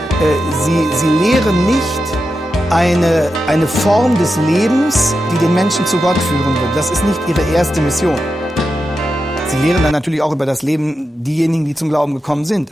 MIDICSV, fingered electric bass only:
0, 0, Header, 1, 2, 480
1, 0, Start_track
1, 0, Tempo, 805369
1, 65, Time_signature, 12, 3, 24, 8
1, 5908, End_track
2, 0, Start_track
2, 0, Title_t, "Fingered electric bass"
2, 0, Program_c, 0, 33
2, 65, Note_on_c, 0, 41, 76
2, 765, Note_off_c, 0, 41, 0
2, 787, Note_on_c, 0, 39, 80
2, 1486, Note_off_c, 0, 39, 0
2, 1513, Note_on_c, 0, 41, 79
2, 2209, Note_off_c, 0, 41, 0
2, 2234, Note_on_c, 0, 43, 90
2, 2930, Note_off_c, 0, 43, 0
2, 2953, Note_on_c, 0, 45, 77
2, 3648, Note_off_c, 0, 45, 0
2, 3668, Note_on_c, 0, 41, 82
2, 4365, Note_off_c, 0, 41, 0
2, 4387, Note_on_c, 0, 39, 77
2, 5083, Note_off_c, 0, 39, 0
2, 5107, Note_on_c, 0, 38, 93
2, 5802, Note_off_c, 0, 38, 0
2, 5828, Note_on_c, 0, 36, 89
2, 5908, Note_off_c, 0, 36, 0
2, 5908, End_track
0, 0, End_of_file